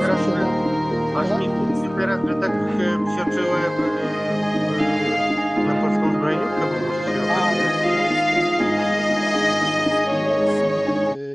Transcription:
0.00 0.87 D#2 medium
0.00 2.51 D#2 medium
0.00 0.28 A#2 soft
0.00 1.18 G3 soft
0.00 0.11 D#4 medium
0.00 0.30 G4 soft
0.00 0.10 C5 medium
0.00 1.68 D#5 soft
0.12 0.70 D#4 medium
0.12 0.54 D#4 soft
0.12 2.10 A#4 medium
0.32 0.51 G4 soft
0.39 0.81 A#2 soft
0.52 1.10 G4 soft
0.65 1.07 D#4 soft
0.71 1.29 D#4 medium
0.90 1.33 A#2 soft
0.90 2.08 A#4 soft
1.11 1.49 G4 soft
1.18 1.59 G3 soft
1.30 1.88 D#4 medium
1.44 1.86 A#2 soft
1.50 2.51 G4 soft
1.69 2.12 D#4 soft
1.69 2.28 D#5 soft
1.89 5.79 D#4 medium
1.96 2.38 A#2 soft
2.09 2.52 A#4 soft
2.23 2.49 D#4 soft
2.30 4.03 D#5 soft
2.47 8.59 G#1 medium
2.47 3.99 G#2 medium
2.47 3.25 G#4 medium
2.68 3.05 G#5 soft
2.74 3.15 G#3 soft
2.87 6.77 C6 soft
3.00 3.41 D#3 soft
3.06 4.79 G#5 soft
3.25 3.67 D#4 soft
3.25 3.83 G#4 medium
3.25 3.99 C5 medium
3.52 3.93 D#3 soft
3.78 4.19 D#4 soft
3.85 4.41 G#4 medium
4.03 4.44 D#3 soft
4.03 4.79 D#5 medium
4.03 5.17 D#5 soft
4.29 4.70 G#3 soft
4.42 4.97 G#4 medium
4.54 4.95 D#3 soft
4.80 5.21 D#4 soft
4.80 5.56 F5 medium
4.80 5.36 G#5 soft
4.99 5.93 G#4 medium
5.06 5.46 D#3 soft
5.18 5.74 D#5 soft
5.30 5.56 D#4 soft
5.37 8.77 G#5 medium
5.56 7.05 G#2 medium
5.56 6.31 F4 medium
5.75 6.13 D#5 soft
5.81 6.22 G#3 soft
5.94 6.50 G#4 soft
6.05 6.47 D#3 soft
6.14 7.84 D#5 medium
6.30 6.72 F4 soft
6.30 6.88 F4 medium
6.30 7.05 C5 medium
6.51 6.69 G#4 medium
6.57 6.98 D#3 soft
6.70 7.27 G#4 medium
6.80 7.23 F4 medium
6.90 7.46 F4 medium
7.06 8.55 G#2 medium
7.06 7.85 D#5 medium
7.28 7.65 G#4 medium
7.33 7.74 G#3 soft
7.47 8.03 F4 medium
7.60 8.00 D#3 soft
7.66 8.58 G#4 medium
7.85 8.25 F4 soft
7.85 8.40 D#5 medium
7.85 8.60 F5 medium
8.04 8.63 F4 medium
8.10 8.50 D#3 soft
8.36 8.60 F4 soft
8.41 10.08 D#5 medium
8.59 11.16 G#1 medium
8.59 10.06 G#2 medium
8.59 9.33 G#4 medium
8.59 10.10 D#5 medium
8.78 9.14 G#5 soft
8.85 9.25 G#3 soft
9.09 9.49 D#3 soft
9.16 10.85 G#5 medium
9.34 9.75 D#4 soft
9.34 9.90 G#4 medium
9.61 10.00 D#3 soft
9.86 10.26 D#4 soft
9.91 10.47 G#4 medium
10.09 10.52 D#3 soft
10.09 11.16 C#5 medium
10.09 11.16 D#5 soft
10.36 10.77 G#3 soft
10.48 11.05 G#4 medium
10.61 11.03 D#3 soft
10.87 11.16 D#4 soft
10.87 11.16 G#5 soft
11.06 11.16 G#4 medium

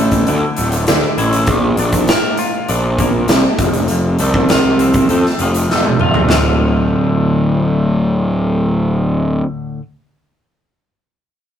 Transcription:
0.00 0.24 A1 medium
0.00 0.58 D2 medium
0.00 0.27 D3 medium
0.00 1.49 A3 medium
0.00 1.17 E4 medium
0.12 kick medium
0.12 closed hi-hat medium
0.27 0.43 D2 medium
0.27 0.87 D3 medium
0.27 closed hi-hat medium
0.57 0.87 D1 medium
0.57 1.48 A2 medium
0.57 closed hi-hat medium
0.72 closed hi-hat medium
0.87 1.02 D2 loud
0.87 1.49 D3 medium
0.87 snare medium
0.87 closed hi-hat medium
1.18 1.47 A1 medium
1.18 1.48 E4 medium
1.18 closed hi-hat medium
1.33 closed hi-hat medium
1.46 1.76 A#1 loud
1.46 2.99 A#2 medium
1.46 kick loud
1.46 closed hi-hat medium
1.77 2.07 A#1 medium
1.77 2.68 D4 medium
1.77 closed hi-hat medium
1.93 kick medium
1.93 closed hi-hat medium
2.08 3.59 A#4 medium
2.08 snare loud
2.08 closed hi-hat medium
2.37 4.50 F4 medium
2.37 closed hi-hat medium
2.68 3.26 A#1 loud
2.68 3.29 D4 medium
2.68 closed hi-hat medium
2.99 3.60 A#3 medium
2.99 kick medium
2.99 closed hi-hat medium
3.28 3.43 C2 loud
3.28 3.60 D4 medium
3.28 snare medium
3.28 closed hi-hat medium
3.59 4.16 F1 medium
3.59 3.89 F2 medium
3.59 kick medium
3.59 closed hi-hat medium
3.73 closed hi-hat medium
3.88 5.40 F2 medium
3.88 closed hi-hat medium
4.19 5.06 C2 medium
4.19 5.09 A3 medium
4.19 closed hi-hat medium
4.34 kick medium
4.49 6.00 F4 medium
4.49 snare loud
4.49 closed hi-hat medium
4.79 6.30 C4 medium
4.79 closed hi-hat medium
4.94 kick medium
4.94 closed hi-hat medium
5.09 5.24 F2 medium
5.09 5.70 A3 medium
5.09 closed hi-hat medium
5.26 snare soft
5.39 5.68 F1 medium
5.39 6.30 F3 medium
5.39 closed hi-hat medium
5.55 closed hi-hat medium
5.70 5.97 E1 medium
5.70 6.30 A3 medium
5.70 snare medium
5.85 high tom medium
5.99 6.27 D1 medium
5.99 6.30 F4 medium
5.99 mid tom medium
6.14 floor tom medium
6.29 9.41 D1 medium
6.29 9.79 D2 medium
6.29 9.80 A2 medium
6.29 9.81 D3 medium
6.29 9.82 A3 loud
6.29 snare loud
6.29 floor tom loud
6.33 9.83 F4 loud

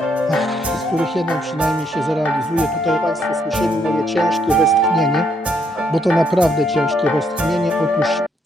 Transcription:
0.00 0.64 C3 medium
0.00 0.17 A4 medium
0.00 0.31 C5 soft
0.00 0.16 C5 medium
0.00 0.46 D5 medium
0.00 0.15 F5 medium
0.00 bombo rim soft
0.17 0.32 C5 soft
0.17 0.31 F5 medium
0.17 shaker soft
0.32 0.64 A3 medium
0.32 0.64 A4 medium
0.32 0.65 C5 medium
0.32 0.65 F5 medium
0.32 bombo rim medium
0.32 shaker soft
0.45 0.77 F5 medium
0.45 bombo rim soft
0.64 0.96 C3 medium
0.64 0.81 A4 medium
0.64 0.82 C5 medium
0.64 0.81 F5 medium
0.64 bombo rim soft
0.64 bombo low medium
0.64 shaker loud
0.78 1.24 G5 medium
0.78 bombo rim soft
0.78 shaker soft
0.82 0.97 C5 soft
0.82 0.97 F5 soft
0.97 1.28 C4 medium
0.97 1.27 A4 medium
0.97 1.29 C5 medium
0.97 1.29 F5 medium
0.97 bombo rim soft
0.97 shaker soft
1.13 bombo rim soft
1.28 1.60 C3 medium
1.28 1.45 A4 medium
1.28 1.44 C5 medium
1.28 1.43 F5 medium
1.28 bombo rim medium
1.28 shaker soft
1.44 1.61 C5 soft
1.44 1.59 F5 medium
1.59 3.49 D3 medium
1.59 1.91 A4 medium
1.59 1.92 D5 loud
1.59 1.92 F5 loud
1.59 bombo low medium
1.59 shaker medium
1.78 shaker soft
1.92 2.24 A3 soft
1.92 2.08 A4 medium
1.92 2.09 D5 medium
1.92 2.08 F5 medium
2.09 2.24 D5 soft
2.09 2.25 F5 medium
2.09 bombo rim soft
2.25 2.57 D4 soft
2.25 2.55 A4 medium
2.25 2.56 D5 medium
2.25 2.57 F5 medium
2.25 bombo rim medium
2.43 shaker soft
2.56 2.88 A3 medium
2.56 2.72 A4 medium
2.56 2.73 D5 medium
2.56 2.72 F5 medium
2.56 2.62 G5 loud
2.56 bombo rim soft
2.56 bombo low medium
2.56 shaker medium
2.61 3.07 F5 loud
2.73 2.87 D5 soft
2.73 2.87 F5 medium
2.87 3.20 F4 medium
2.87 3.17 A4 medium
2.87 3.18 D5 medium
2.87 3.20 F5 medium
3.06 3.14 D5 medium
3.13 3.21 F5 medium
3.19 3.36 A4 medium
3.19 3.36 D5 medium
3.19 3.54 D5 medium
3.19 3.35 F5 medium
3.19 bombo rim medium
3.23 3.53 A3 medium
3.36 3.52 D5 soft
3.36 3.52 F5 medium
3.36 bombo rim soft
3.52 5.42 A2 medium
3.52 3.83 A4 medium
3.52 3.84 D5 medium
3.52 3.84 F5 medium
3.52 bombo low medium
3.52 shaker medium
3.71 shaker soft
3.84 4.17 A3 medium
3.84 4.01 A4 medium
3.84 4.01 D5 medium
3.84 4.00 F5 medium
4.01 4.17 D5 medium
4.01 4.17 F5 medium
4.01 bombo rim soft
4.17 4.49 D4 soft
4.17 4.49 A4 medium
4.17 4.50 D5 medium
4.17 4.50 F5 loud
4.17 bombo rim medium
4.34 shaker soft
4.49 4.81 A3 medium
4.49 4.66 A4 medium
4.49 4.66 D5 medium
4.49 4.66 F5 medium
4.49 4.94 G5 loud
4.49 bombo rim soft
4.49 bombo low medium
4.49 shaker medium
4.67 4.82 D5 soft
4.67 4.82 F5 soft
4.82 5.13 F4 medium
4.82 5.13 A4 medium
4.82 5.13 D5 medium
4.82 5.14 F5 medium
4.97 5.42 F5 loud
5.14 5.45 A3 medium
5.14 5.30 A4 medium
5.14 5.30 D5 medium
5.14 5.29 F5 medium
5.14 bombo rim medium
5.30 5.44 D5 soft
5.30 5.45 F5 medium
5.30 bombo rim soft
5.45 7.35 D3 medium
5.45 5.76 A4 medium
5.45 5.77 D5 medium
5.45 5.77 F5 medium
5.45 bombo low medium
5.45 shaker medium
5.62 shaker soft
5.77 6.09 A3 medium
5.77 5.93 A4 medium
5.77 5.92 D5 medium
5.77 5.92 F5 medium
5.93 6.09 D5 soft
5.93 6.09 F5 medium
5.93 bombo rim soft
6.10 6.41 D4 soft
6.10 6.41 A4 medium
6.10 6.42 D5 medium
6.10 6.42 F5 medium
6.10 bombo rim medium
6.26 shaker soft
6.41 6.74 A3 medium
6.41 6.58 A4 medium
6.41 6.58 D5 medium
6.41 6.92 F5 loud
6.41 6.58 F5 medium
6.41 bombo rim soft
6.41 bombo low medium
6.41 shaker loud
6.59 6.75 D5 soft
6.59 6.74 F5 medium
6.74 7.05 F4 medium
6.74 7.05 A4 medium
6.74 7.06 D5 medium
6.74 7.07 F5 medium
6.91 7.09 D5 medium
7.06 7.38 A3 medium
7.06 7.22 A4 medium
7.06 7.42 C5 medium
7.06 7.23 D5 medium
7.06 7.21 F5 medium
7.06 bombo rim medium
7.22 7.37 D5 soft
7.22 7.38 F5 medium
7.22 bombo rim soft
7.38 8.27 F3 medium
7.38 7.69 A4 medium
7.38 7.70 D5 medium
7.38 8.27 D5 medium
7.38 7.70 F5 medium
7.38 bombo rim soft
7.38 bombo low medium
7.38 shaker loud
7.70 8.02 A3 medium
7.70 7.86 A4 medium
7.70 7.87 D5 medium
7.70 7.87 F5 medium
7.70 bombo rim soft
7.70 shaker soft
7.88 8.03 D5 soft
7.88 8.03 F5 soft
8.02 8.27 D4 soft
8.02 8.27 A4 medium
8.02 8.27 D5 medium
8.02 8.27 F5 medium
8.02 bombo rim medium

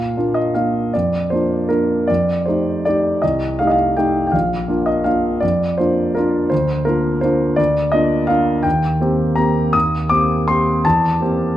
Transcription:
0.00 0.16 A#2 soft
0.00 0.36 F5 medium
0.17 0.52 A#3 soft
0.17 0.52 D4 soft
0.17 0.52 F4 soft
0.34 0.55 D#5 soft
0.54 0.90 A#3 soft
0.54 0.90 D4 soft
0.54 0.90 F4 soft
0.54 0.93 F5 soft
0.93 1.31 F2 soft
0.93 1.31 D5 medium
1.30 1.66 A#3 soft
1.30 1.67 D4 soft
1.30 1.67 F4 soft
1.30 1.69 C5 medium
1.69 2.05 A#3 soft
1.69 2.05 D4 soft
1.69 2.05 F4 soft
1.69 2.08 A#4 soft
2.07 2.46 F2 soft
2.07 2.46 D5 medium
2.46 2.82 A3 soft
2.46 2.83 D#4 soft
2.46 2.83 G4 soft
2.46 2.85 C5 soft
2.85 3.19 A3 soft
2.85 3.20 D#4 soft
2.85 3.20 G4 soft
2.85 3.22 D5 medium
3.22 3.58 C2 soft
3.22 3.58 D#5 soft
3.59 3.94 A3 soft
3.59 3.94 D#4 soft
3.59 3.94 G4 soft
3.59 3.66 F5 medium
3.67 3.73 D#5 soft
3.71 3.96 F5 medium
3.97 4.30 A3 soft
3.97 4.30 D#4 soft
3.97 4.30 G4 soft
3.97 4.25 G5 medium
4.27 4.33 G5 soft
4.32 4.68 A#1 soft
4.32 4.86 F5 medium
4.68 5.02 A#3 soft
4.68 5.02 D4 soft
4.68 5.02 F4 soft
4.86 5.05 D#5 soft
5.04 5.39 A#3 soft
5.04 5.39 D4 soft
5.04 5.39 F4 soft
5.04 5.42 F5 medium
5.40 5.77 F2 soft
5.40 5.78 D5 medium
5.78 6.12 A#3 soft
5.78 6.12 D4 soft
5.78 6.12 F4 soft
5.78 6.15 C5 medium
6.15 6.48 A#3 soft
6.15 6.49 D4 soft
6.15 6.49 F4 soft
6.15 6.51 A#4 medium
6.50 6.84 D2 soft
6.50 6.85 C5 medium
6.85 7.19 A#3 soft
6.85 7.19 D4 soft
6.85 7.20 F4 soft
6.85 7.22 A#4 medium
7.21 7.55 A#3 soft
7.21 7.56 D4 soft
7.21 7.56 F4 soft
7.21 7.58 C5 medium
7.56 7.92 D2 soft
7.56 7.93 D5 medium
7.92 8.26 A#3 soft
7.92 8.27 D4 soft
7.92 8.27 F4 soft
7.92 8.29 D#5 medium
8.27 8.60 A#3 soft
8.27 8.60 D4 soft
8.27 8.61 F4 soft
8.27 8.63 F5 medium
8.63 8.99 D#2 soft
8.63 9.36 G5 medium
9.01 9.34 A#3 soft
9.01 9.34 C4 soft
9.01 9.34 G4 soft
9.36 9.71 A#3 soft
9.36 9.71 C4 soft
9.36 9.71 G4 soft
9.36 9.73 A#5 medium
9.73 10.09 D#2 soft
9.73 10.10 D#6 medium
10.09 10.44 A#3 soft
10.09 10.45 C4 soft
10.09 10.45 G4 soft
10.09 10.48 D6 medium
10.48 10.82 A#3 soft
10.48 10.82 C4 soft
10.48 10.82 G4 soft
10.48 10.84 C6 medium
10.85 11.20 E2 soft
10.85 11.56 A5 medium
11.21 11.54 A#3 soft
11.21 11.54 C4 soft
11.21 11.55 G4 soft

